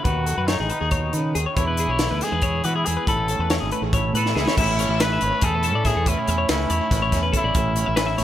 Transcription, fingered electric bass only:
0.05 0.34 D#2 medium
0.38 0.57 F#2 medium
0.60 0.69 A1 medium
0.81 1.10 D#2 medium
1.13 1.32 D#3 medium
1.35 1.45 D#2 medium
1.57 1.85 E2 medium
1.88 2.07 B1 medium
2.11 2.20 D2 medium
2.32 2.60 E2 medium
2.64 2.83 E3 medium
2.87 2.96 E2 medium
3.08 3.35 A1 medium
3.39 3.58 E2 medium
3.62 3.71 G#1 medium
3.82 4.10 A1 medium
4.13 4.32 A2 medium
4.35 4.45 C#2 medium
4.57 4.85 A1 medium
4.89 5.17 A1 medium
5.22 5.31 G#1 medium
5.42 5.75 E2 medium
5.75 5.93 A2 medium
5.96 6.14 E2 medium
6.28 6.46 E2 loud
6.49 6.67 C#2 medium
6.70 6.79 E2 medium
6.91 7.09 A1 loud
7.12 7.31 E2 medium
7.44 7.53 A1 medium
7.55 7.83 A1 medium
7.88 8.15 A1 medium
8.18 8.23 G#1 medium

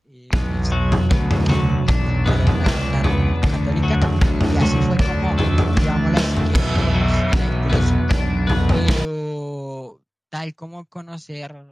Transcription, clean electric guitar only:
0.33 1.09 B2 medium
0.72 1.48 F#3 medium
1.10 3.05 B2 medium
1.49 3.83 F#3 medium
1.88 2.64 D4 medium
2.26 3.03 B3 medium
2.64 5.01 D4 medium
3.04 3.43 B3 medium
3.43 4.20 D3 medium
3.83 4.61 F#3 medium
4.21 6.15 D3 medium
4.62 6.55 F#3 medium
5.01 5.76 D4 medium
5.38 6.15 A3 medium
5.77 6.54 D4 medium
6.16 6.55 A3 medium
6.54 7.31 B2 medium
6.94 8.88 F#3 medium
7.32 8.86 B2 medium
7.70 8.46 B3 medium
8.09 9.05 D4 medium
8.47 9.05 B3 medium
8.87 9.05 B2 medium

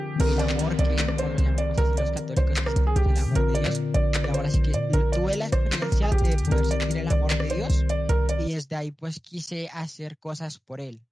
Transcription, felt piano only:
0.00 0.17 G4 medium
0.20 0.36 A#4 loud
0.39 0.55 D5 medium
0.79 1.16 D5 medium
1.19 1.56 C5 medium
1.58 1.74 D5 medium
1.78 1.93 A#4 loud
1.98 2.13 D5 medium
2.37 2.65 C5 medium
2.67 2.82 A#4 medium
2.87 2.94 G#4 medium
2.96 3.33 G4 medium
3.36 3.51 A#4 loud
3.55 3.70 D5 medium
3.94 4.32 D5 medium
4.34 4.71 C5 medium
4.74 4.89 D5 medium
4.94 5.09 A#4 loud
5.12 5.28 D5 medium
5.52 5.80 C5 medium
5.82 5.97 A#4 medium
6.03 6.10 G#4 medium
6.12 6.49 G4 medium
6.52 6.67 A#4 loud
6.71 6.86 D5 medium
7.11 7.48 D5 medium
7.50 7.87 C5 medium
7.90 8.05 D5 medium
8.09 8.25 A#4 loud
8.29 8.45 D5 medium

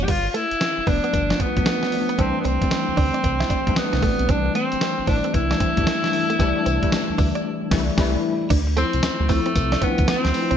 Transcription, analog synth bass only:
0.08 0.29 G1 loud
0.51 0.55 F1 soft
0.78 0.81 F1 medium
0.87 1.00 F1 medium
1.14 1.34 G1 loud
1.57 1.64 B1 medium
2.19 2.32 C2 loud
2.45 2.58 C2 medium
2.88 2.92 D2 medium
2.98 3.11 D2 medium
3.24 3.45 C2 loud
3.67 3.75 C2 medium
3.93 4.01 C2 medium
4.03 4.16 A1 loud
4.20 4.27 B1 medium
4.29 4.50 C2 loud
4.73 4.76 A1 soft
4.99 5.02 A1 soft
5.08 5.21 A1 medium
5.34 5.55 C2 loud
5.78 5.85 E2 medium
6.40 6.53 C2 loud
6.66 6.79 C2 medium
7.10 7.13 D2 soft
7.19 7.32 D2 medium
7.72 7.91 C2 loud
7.98 8.17 C2 loud
8.50 8.84 D2 loud
8.94 9.01 C2 medium
9.04 9.10 D2 soft
9.20 9.41 D2 loud
9.56 9.76 C2 loud
9.99 10.06 D2 medium
10.08 10.15 D2 soft
10.25 10.32 D2 medium
10.51 10.56 C2 medium

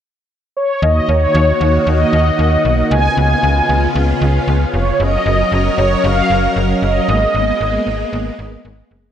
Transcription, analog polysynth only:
0.57 0.81 C#5 medium
0.83 1.09 D#5 medium
1.09 1.89 C#5 medium
1.87 2.87 D#5 loud
2.91 3.16 G#5 loud
3.18 4.18 G#5 loud
4.74 5.01 C#5 medium
5.00 5.80 D#5 loud
5.78 6.05 C#5 medium
6.04 6.53 F5 loud
6.82 8.87 D#5 loud

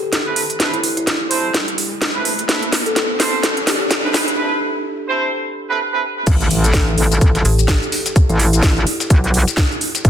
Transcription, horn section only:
0.26 0.43 C4 medium
0.26 0.43 E4 medium
0.26 0.43 A4 medium
0.26 0.43 B4 medium
0.60 0.78 C4 medium
0.60 0.78 E4 medium
0.60 0.78 A4 medium
0.60 0.78 B4 medium
1.31 1.49 C4 medium
1.31 1.49 E4 medium
1.31 1.49 A4 medium
1.31 1.49 C5 loud
2.15 2.32 C4 medium
2.15 2.32 E4 medium
2.15 2.32 A4 medium
2.15 2.32 B4 medium
2.49 2.67 C4 medium
2.49 2.67 E4 medium
2.49 2.67 A4 medium
2.49 2.67 B4 medium
3.20 3.38 C4 medium
3.20 3.38 E4 medium
3.20 3.38 A4 medium
3.20 3.38 C5 loud
4.04 4.21 C4 medium
4.04 4.21 E4 medium
4.04 4.21 A4 medium
4.04 4.21 B4 medium
4.38 4.56 C4 medium
4.38 4.56 E4 medium
4.38 4.56 A4 medium
4.38 4.56 B4 medium
5.09 5.27 C4 loud
5.09 5.27 E4 medium
5.09 5.27 A4 medium
5.09 5.27 C5 loud
5.70 5.79 C4 medium
5.70 5.79 E4 medium
5.70 5.79 A4 medium
5.70 5.79 B4 loud
5.93 6.02 C4 medium
5.93 6.02 E4 medium
5.93 6.02 A4 medium
5.93 6.02 B4 medium

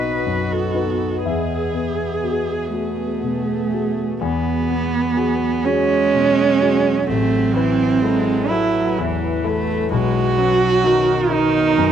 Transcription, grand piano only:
0.00 1.21 B1 soft
0.00 1.28 B3 soft
0.00 0.74 D#4 soft
0.00 0.76 B4 soft
0.00 1.27 C#5 medium
0.00 1.21 D#5 medium
0.26 1.05 F#2 soft
0.74 1.21 D#4 soft
0.74 1.21 B4 soft
1.25 4.16 E2 soft
1.25 3.68 E5 medium
1.73 2.53 B3 soft
2.24 2.69 F#4 soft
2.24 2.69 G#4 soft
2.74 3.19 F#4 soft
2.74 3.19 G#4 soft
3.23 4.02 B2 soft
3.73 4.17 F#4 soft
3.73 4.17 G#4 soft
4.21 7.03 E2 medium
4.70 5.46 B3 soft
5.17 5.60 F#4 soft
5.17 5.60 G#4 soft
5.65 6.08 F#4 soft
5.65 6.09 G#4 soft
6.14 6.89 B2 soft
6.61 7.04 F#4 soft
6.61 7.04 G#4 soft
7.09 9.88 A1 medium
7.56 8.31 B4 soft
8.04 8.47 E4 soft
8.04 8.47 A4 soft
8.51 8.93 E4 soft
8.51 8.94 A4 soft
8.98 9.73 E2 soft
9.44 9.87 E4 soft
9.44 9.87 A4 soft
9.91 11.91 B1 medium
10.38 11.12 C#4 soft
10.84 11.27 D#4 soft
10.84 11.27 F#4 soft
11.30 11.74 D#4 soft
11.30 11.74 F#4 soft
11.78 11.91 F#2 soft

